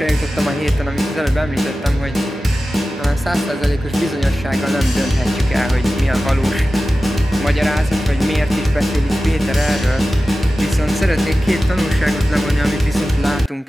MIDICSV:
0, 0, Header, 1, 2, 480
1, 0, Start_track
1, 0, Tempo, 295858
1, 123, Time_signature, 4, 2, 24, 8
1, 21833, End_track
2, 0, Start_track
2, 0, Title_t, "Drums"
2, 144, Note_on_c, 9, 36, 122
2, 147, Note_on_c, 9, 49, 104
2, 307, Note_off_c, 9, 36, 0
2, 309, Note_off_c, 9, 49, 0
2, 624, Note_on_c, 9, 51, 70
2, 628, Note_on_c, 9, 38, 100
2, 787, Note_off_c, 9, 51, 0
2, 790, Note_off_c, 9, 38, 0
2, 1104, Note_on_c, 9, 36, 109
2, 1112, Note_on_c, 9, 51, 77
2, 1266, Note_off_c, 9, 36, 0
2, 1274, Note_off_c, 9, 51, 0
2, 1589, Note_on_c, 9, 51, 74
2, 1592, Note_on_c, 9, 38, 118
2, 1751, Note_off_c, 9, 51, 0
2, 1754, Note_off_c, 9, 38, 0
2, 2061, Note_on_c, 9, 36, 104
2, 2061, Note_on_c, 9, 51, 81
2, 2223, Note_off_c, 9, 36, 0
2, 2223, Note_off_c, 9, 51, 0
2, 2546, Note_on_c, 9, 51, 68
2, 2550, Note_on_c, 9, 38, 112
2, 2709, Note_off_c, 9, 51, 0
2, 2712, Note_off_c, 9, 38, 0
2, 3019, Note_on_c, 9, 36, 120
2, 3020, Note_on_c, 9, 51, 84
2, 3181, Note_off_c, 9, 36, 0
2, 3182, Note_off_c, 9, 51, 0
2, 3488, Note_on_c, 9, 51, 76
2, 3491, Note_on_c, 9, 38, 104
2, 3650, Note_off_c, 9, 51, 0
2, 3653, Note_off_c, 9, 38, 0
2, 3967, Note_on_c, 9, 49, 99
2, 3975, Note_on_c, 9, 36, 116
2, 4129, Note_off_c, 9, 49, 0
2, 4137, Note_off_c, 9, 36, 0
2, 4446, Note_on_c, 9, 51, 69
2, 4449, Note_on_c, 9, 38, 107
2, 4608, Note_off_c, 9, 51, 0
2, 4611, Note_off_c, 9, 38, 0
2, 4929, Note_on_c, 9, 51, 70
2, 4938, Note_on_c, 9, 36, 119
2, 5091, Note_off_c, 9, 51, 0
2, 5100, Note_off_c, 9, 36, 0
2, 5423, Note_on_c, 9, 51, 69
2, 5426, Note_on_c, 9, 38, 109
2, 5585, Note_off_c, 9, 51, 0
2, 5588, Note_off_c, 9, 38, 0
2, 5901, Note_on_c, 9, 36, 113
2, 5909, Note_on_c, 9, 51, 71
2, 6063, Note_off_c, 9, 36, 0
2, 6071, Note_off_c, 9, 51, 0
2, 6383, Note_on_c, 9, 51, 70
2, 6386, Note_on_c, 9, 38, 103
2, 6545, Note_off_c, 9, 51, 0
2, 6548, Note_off_c, 9, 38, 0
2, 6858, Note_on_c, 9, 36, 116
2, 6871, Note_on_c, 9, 38, 70
2, 7020, Note_off_c, 9, 36, 0
2, 7033, Note_off_c, 9, 38, 0
2, 7338, Note_on_c, 9, 38, 94
2, 7500, Note_off_c, 9, 38, 0
2, 7583, Note_on_c, 9, 38, 99
2, 7745, Note_off_c, 9, 38, 0
2, 7804, Note_on_c, 9, 49, 69
2, 7804, Note_on_c, 9, 57, 123
2, 7808, Note_on_c, 9, 36, 108
2, 7966, Note_off_c, 9, 49, 0
2, 7966, Note_off_c, 9, 57, 0
2, 7970, Note_off_c, 9, 36, 0
2, 8036, Note_on_c, 9, 38, 100
2, 8198, Note_off_c, 9, 38, 0
2, 8283, Note_on_c, 9, 49, 55
2, 8285, Note_on_c, 9, 36, 104
2, 8445, Note_off_c, 9, 49, 0
2, 8448, Note_off_c, 9, 36, 0
2, 8526, Note_on_c, 9, 38, 103
2, 8688, Note_off_c, 9, 38, 0
2, 8755, Note_on_c, 9, 49, 68
2, 8763, Note_on_c, 9, 36, 115
2, 8917, Note_off_c, 9, 49, 0
2, 8925, Note_off_c, 9, 36, 0
2, 8995, Note_on_c, 9, 38, 95
2, 9157, Note_off_c, 9, 38, 0
2, 9234, Note_on_c, 9, 49, 57
2, 9247, Note_on_c, 9, 36, 112
2, 9397, Note_off_c, 9, 49, 0
2, 9409, Note_off_c, 9, 36, 0
2, 9481, Note_on_c, 9, 38, 115
2, 9643, Note_off_c, 9, 38, 0
2, 9705, Note_on_c, 9, 49, 58
2, 9726, Note_on_c, 9, 36, 108
2, 9868, Note_off_c, 9, 49, 0
2, 9888, Note_off_c, 9, 36, 0
2, 9954, Note_on_c, 9, 38, 95
2, 10116, Note_off_c, 9, 38, 0
2, 10196, Note_on_c, 9, 49, 58
2, 10205, Note_on_c, 9, 36, 115
2, 10358, Note_off_c, 9, 49, 0
2, 10368, Note_off_c, 9, 36, 0
2, 10440, Note_on_c, 9, 38, 109
2, 10602, Note_off_c, 9, 38, 0
2, 10688, Note_on_c, 9, 49, 63
2, 10691, Note_on_c, 9, 36, 114
2, 10850, Note_off_c, 9, 49, 0
2, 10853, Note_off_c, 9, 36, 0
2, 10933, Note_on_c, 9, 38, 117
2, 11095, Note_off_c, 9, 38, 0
2, 11166, Note_on_c, 9, 49, 60
2, 11175, Note_on_c, 9, 36, 110
2, 11328, Note_off_c, 9, 49, 0
2, 11337, Note_off_c, 9, 36, 0
2, 11404, Note_on_c, 9, 38, 114
2, 11566, Note_off_c, 9, 38, 0
2, 11637, Note_on_c, 9, 49, 70
2, 11648, Note_on_c, 9, 36, 107
2, 11799, Note_off_c, 9, 49, 0
2, 11810, Note_off_c, 9, 36, 0
2, 11880, Note_on_c, 9, 38, 101
2, 12042, Note_off_c, 9, 38, 0
2, 12113, Note_on_c, 9, 49, 68
2, 12126, Note_on_c, 9, 36, 102
2, 12275, Note_off_c, 9, 49, 0
2, 12288, Note_off_c, 9, 36, 0
2, 12364, Note_on_c, 9, 38, 117
2, 12526, Note_off_c, 9, 38, 0
2, 12602, Note_on_c, 9, 49, 64
2, 12604, Note_on_c, 9, 36, 111
2, 12764, Note_off_c, 9, 49, 0
2, 12766, Note_off_c, 9, 36, 0
2, 12841, Note_on_c, 9, 38, 100
2, 13003, Note_off_c, 9, 38, 0
2, 13074, Note_on_c, 9, 49, 57
2, 13078, Note_on_c, 9, 36, 113
2, 13237, Note_off_c, 9, 49, 0
2, 13240, Note_off_c, 9, 36, 0
2, 13311, Note_on_c, 9, 38, 115
2, 13473, Note_off_c, 9, 38, 0
2, 13545, Note_on_c, 9, 49, 63
2, 13553, Note_on_c, 9, 36, 104
2, 13707, Note_off_c, 9, 49, 0
2, 13715, Note_off_c, 9, 36, 0
2, 13794, Note_on_c, 9, 38, 105
2, 13956, Note_off_c, 9, 38, 0
2, 14038, Note_on_c, 9, 36, 106
2, 14043, Note_on_c, 9, 49, 58
2, 14200, Note_off_c, 9, 36, 0
2, 14205, Note_off_c, 9, 49, 0
2, 14287, Note_on_c, 9, 38, 112
2, 14449, Note_off_c, 9, 38, 0
2, 14519, Note_on_c, 9, 36, 106
2, 14520, Note_on_c, 9, 49, 63
2, 14681, Note_off_c, 9, 36, 0
2, 14682, Note_off_c, 9, 49, 0
2, 14760, Note_on_c, 9, 38, 100
2, 14922, Note_off_c, 9, 38, 0
2, 15001, Note_on_c, 9, 36, 107
2, 15002, Note_on_c, 9, 38, 68
2, 15163, Note_off_c, 9, 36, 0
2, 15165, Note_off_c, 9, 38, 0
2, 15246, Note_on_c, 9, 38, 96
2, 15408, Note_off_c, 9, 38, 0
2, 15478, Note_on_c, 9, 36, 113
2, 15478, Note_on_c, 9, 49, 68
2, 15478, Note_on_c, 9, 57, 106
2, 15640, Note_off_c, 9, 36, 0
2, 15640, Note_off_c, 9, 49, 0
2, 15640, Note_off_c, 9, 57, 0
2, 15711, Note_on_c, 9, 38, 100
2, 15873, Note_off_c, 9, 38, 0
2, 15958, Note_on_c, 9, 36, 107
2, 15964, Note_on_c, 9, 49, 60
2, 16120, Note_off_c, 9, 36, 0
2, 16126, Note_off_c, 9, 49, 0
2, 16209, Note_on_c, 9, 38, 121
2, 16371, Note_off_c, 9, 38, 0
2, 16433, Note_on_c, 9, 49, 66
2, 16437, Note_on_c, 9, 36, 117
2, 16596, Note_off_c, 9, 49, 0
2, 16599, Note_off_c, 9, 36, 0
2, 16677, Note_on_c, 9, 38, 107
2, 16839, Note_off_c, 9, 38, 0
2, 16923, Note_on_c, 9, 36, 107
2, 16929, Note_on_c, 9, 49, 61
2, 17086, Note_off_c, 9, 36, 0
2, 17091, Note_off_c, 9, 49, 0
2, 17174, Note_on_c, 9, 38, 113
2, 17337, Note_off_c, 9, 38, 0
2, 17401, Note_on_c, 9, 36, 116
2, 17404, Note_on_c, 9, 49, 61
2, 17563, Note_off_c, 9, 36, 0
2, 17566, Note_off_c, 9, 49, 0
2, 17646, Note_on_c, 9, 38, 103
2, 17809, Note_off_c, 9, 38, 0
2, 17885, Note_on_c, 9, 36, 100
2, 17888, Note_on_c, 9, 49, 59
2, 18047, Note_off_c, 9, 36, 0
2, 18050, Note_off_c, 9, 49, 0
2, 18132, Note_on_c, 9, 38, 118
2, 18294, Note_off_c, 9, 38, 0
2, 18367, Note_on_c, 9, 36, 117
2, 18367, Note_on_c, 9, 49, 66
2, 18529, Note_off_c, 9, 36, 0
2, 18529, Note_off_c, 9, 49, 0
2, 18615, Note_on_c, 9, 38, 105
2, 18777, Note_off_c, 9, 38, 0
2, 18853, Note_on_c, 9, 36, 111
2, 18860, Note_on_c, 9, 49, 62
2, 19015, Note_off_c, 9, 36, 0
2, 19022, Note_off_c, 9, 49, 0
2, 19107, Note_on_c, 9, 38, 122
2, 19269, Note_off_c, 9, 38, 0
2, 19329, Note_on_c, 9, 36, 107
2, 19332, Note_on_c, 9, 49, 73
2, 19492, Note_off_c, 9, 36, 0
2, 19495, Note_off_c, 9, 49, 0
2, 19575, Note_on_c, 9, 38, 112
2, 19737, Note_off_c, 9, 38, 0
2, 19805, Note_on_c, 9, 36, 115
2, 19807, Note_on_c, 9, 49, 66
2, 19967, Note_off_c, 9, 36, 0
2, 19970, Note_off_c, 9, 49, 0
2, 20042, Note_on_c, 9, 38, 124
2, 20205, Note_off_c, 9, 38, 0
2, 20272, Note_on_c, 9, 49, 63
2, 20282, Note_on_c, 9, 36, 127
2, 20434, Note_off_c, 9, 49, 0
2, 20445, Note_off_c, 9, 36, 0
2, 20517, Note_on_c, 9, 38, 115
2, 20679, Note_off_c, 9, 38, 0
2, 20766, Note_on_c, 9, 49, 67
2, 20768, Note_on_c, 9, 36, 104
2, 20928, Note_off_c, 9, 49, 0
2, 20930, Note_off_c, 9, 36, 0
2, 21007, Note_on_c, 9, 38, 112
2, 21169, Note_off_c, 9, 38, 0
2, 21239, Note_on_c, 9, 49, 68
2, 21249, Note_on_c, 9, 36, 116
2, 21402, Note_off_c, 9, 49, 0
2, 21411, Note_off_c, 9, 36, 0
2, 21481, Note_on_c, 9, 38, 97
2, 21643, Note_off_c, 9, 38, 0
2, 21723, Note_on_c, 9, 49, 55
2, 21733, Note_on_c, 9, 36, 105
2, 21833, Note_off_c, 9, 36, 0
2, 21833, Note_off_c, 9, 49, 0
2, 21833, End_track
0, 0, End_of_file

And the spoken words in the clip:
eljutottam a héten, amit az előbb említettem, hogy talán százszerzelékos bizonyossággal nem dönthetjük el, hogy mi a valós magyarázat, vagy miért is beszél itt Péter erről. Viszont szeretnék két tanulságot levonni, amit viszont látunk